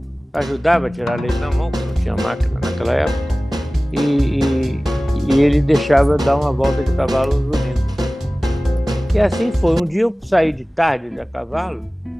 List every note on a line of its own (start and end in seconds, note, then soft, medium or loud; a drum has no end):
0.40 snare medium
0.73 high tom medium
1.07 floor tom medium
1.18 floor tom medium
1.29 1.52 F1 medium
1.29 1.47 C4 loud
1.29 1.47 F4 medium
1.29 1.47 G4 medium
1.29 1.46 C5 loud
1.29 kick loud
1.29 snare medium
1.29 closed hi-hat medium
1.51 1.69 A#1 medium
1.51 1.69 C4 medium
1.51 1.69 F4 medium
1.51 1.69 G4 medium
1.51 1.69 C5 medium
1.51 kick medium
1.51 closed hi-hat medium
1.73 1.91 C2 medium
1.73 2.08 C4 medium
1.73 2.08 F4 medium
1.73 2.08 G4 medium
1.73 2.09 C5 medium
1.73 snare medium
1.73 closed hi-hat medium
1.95 2.22 F2 medium
1.95 kick medium
1.95 closed hi-hat medium
2.17 2.53 C4 medium
2.17 2.52 F4 medium
2.17 2.53 G4 medium
2.17 2.53 C5 medium
2.17 snare loud
2.17 closed hi-hat medium
2.40 2.49 D#2 medium
2.40 kick medium
2.40 closed hi-hat medium
2.52 2.61 C2 medium
2.61 2.80 F2 medium
2.61 2.97 C4 medium
2.61 2.97 F4 medium
2.61 2.97 G4 medium
2.61 2.97 C5 medium
2.61 snare loud
2.61 closed hi-hat medium
2.85 3.02 E2 medium
2.85 closed hi-hat medium
3.06 3.25 D#2 medium
3.06 3.24 C4 loud
3.06 3.24 D#4 loud
3.06 3.24 G#4 medium
3.06 3.24 C5 loud
3.06 kick medium
3.06 snare medium
3.06 closed hi-hat medium
3.29 3.47 G#2 medium
3.29 3.47 C4 medium
3.29 3.47 D#4 medium
3.29 3.47 G#4 medium
3.29 3.47 C5 medium
3.29 kick medium
3.29 closed hi-hat medium
3.52 3.70 D#2 medium
3.52 3.87 C4 medium
3.52 3.87 D#4 medium
3.52 3.87 G#4 medium
3.52 3.87 C5 medium
3.52 snare medium
3.52 closed hi-hat medium
3.74 4.01 D#3 medium
3.74 kick medium
3.74 closed hi-hat medium
3.96 4.31 C4 medium
3.96 4.31 D#4 medium
3.96 4.32 G#4 medium
3.96 4.31 C5 medium
3.96 snare loud
3.96 closed hi-hat medium
4.19 4.28 C3 medium
4.19 kick medium
4.19 closed hi-hat medium
4.31 4.39 G#2 medium
4.41 4.59 D#2 medium
4.41 4.76 C4 medium
4.41 4.76 D#4 medium
4.41 4.76 G#4 medium
4.41 4.46 A#4 medium
4.41 snare medium
4.41 closed hi-hat medium
4.47 4.79 C5 medium
4.63 4.81 D2 medium
4.63 closed hi-hat medium
4.85 5.03 C#2 medium
4.85 5.03 C#4 loud
4.85 5.03 F4 loud
4.85 5.03 G#4 medium
4.85 5.03 C#5 loud
4.85 kick medium
4.85 snare medium
4.85 closed hi-hat medium
5.07 5.26 G#2 medium
5.07 5.25 C#4 medium
5.07 5.25 F4 medium
5.07 5.25 G#4 medium
5.07 5.26 C#5 medium
5.07 kick medium
5.07 closed hi-hat medium
5.19 closed hi-hat medium
5.30 5.48 G#1 medium
5.30 5.65 C#4 medium
5.30 5.65 F4 medium
5.30 5.65 G#4 medium
5.30 5.65 C#5 medium
5.30 snare medium
5.30 closed hi-hat medium
5.52 5.79 C#3 medium
5.52 kick medium
5.52 closed hi-hat medium
5.74 6.10 C#4 medium
5.74 6.10 F4 medium
5.74 6.10 G#4 medium
5.74 6.10 C#5 medium
5.74 snare loud
5.74 closed hi-hat medium
5.97 6.06 G#2 medium
5.97 kick medium
5.97 closed hi-hat medium
6.09 6.17 F2 medium
6.18 6.36 D2 medium
6.18 6.54 C#4 medium
6.18 6.54 F4 medium
6.18 6.54 G#4 medium
6.18 6.54 A#4 medium
6.18 snare medium
6.18 closed hi-hat medium
6.41 6.59 C#2 medium
6.41 closed hi-hat medium
6.64 6.81 C2 loud
6.64 6.82 C4 loud
6.64 6.82 F4 medium
6.64 6.82 G4 loud
6.64 6.82 C5 loud
6.64 kick medium
6.64 snare medium
6.64 closed hi-hat medium
6.86 7.04 F2 medium
6.86 7.04 C4 medium
6.86 7.04 F4 medium
6.86 7.04 G4 medium
6.86 7.04 C5 medium
6.86 kick medium
6.86 closed hi-hat medium
7.08 7.27 G1 medium
7.08 7.44 C4 medium
7.08 7.44 F4 medium
7.08 7.44 G4 medium
7.08 7.44 C5 medium
7.08 snare loud
7.08 closed hi-hat medium
7.31 7.49 C3 medium
7.31 kick medium
7.31 closed hi-hat medium
7.53 7.71 C3 loud
7.53 7.89 C4 medium
7.53 7.89 E4 medium
7.53 7.89 G4 medium
7.53 7.89 C5 medium
7.53 kick medium
7.53 snare loud
7.53 closed hi-hat medium
7.76 7.93 G2 medium
7.76 kick medium
7.76 closed hi-hat medium
7.87 snare soft
7.98 8.07 C2 medium
7.98 8.33 C4 medium
7.98 8.33 E4 medium
7.98 8.33 G4 medium
7.98 8.33 C5 medium
7.98 snare loud
7.98 closed hi-hat medium
8.20 8.38 F#1 medium
8.20 closed hi-hat medium
8.43 8.60 F1 loud
8.43 8.60 C4 loud
8.43 8.60 F4 medium
8.43 8.60 G#4 medium
8.43 8.61 C5 loud
8.43 kick loud
8.43 snare medium
8.43 closed hi-hat medium
8.65 8.83 A#1 medium
8.65 8.82 C4 medium
8.65 8.83 F4 medium
8.65 8.83 G#4 medium
8.65 8.83 C5 medium
8.65 kick loud
8.65 closed hi-hat medium
8.87 9.04 C2 medium
8.87 9.22 C4 medium
8.87 9.22 F4 medium
8.87 9.23 G#4 medium
8.87 9.23 C5 medium
8.87 snare medium
8.87 closed hi-hat medium
9.09 9.36 F2 medium
9.09 kick medium
9.09 closed hi-hat medium
9.32 9.67 C4 medium
9.32 9.67 F4 medium
9.32 9.67 G#4 medium
9.32 9.67 C5 medium
9.32 snare loud
9.32 closed hi-hat medium
9.54 9.63 D#2 medium
9.54 kick medium
9.54 closed hi-hat medium
9.65 9.74 C#2 medium
9.65 snare soft
9.76 9.80 F2 medium
9.76 9.80 A#4 medium
9.76 snare loud
9.76 closed hi-hat medium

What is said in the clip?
ajudava a tirar leite na mão, que não tinha máquina naquela época, e, e, e ele deixava dar uma volta de cavalo no domingo. E assim foi. Um dia eu saí de tarde da cavalo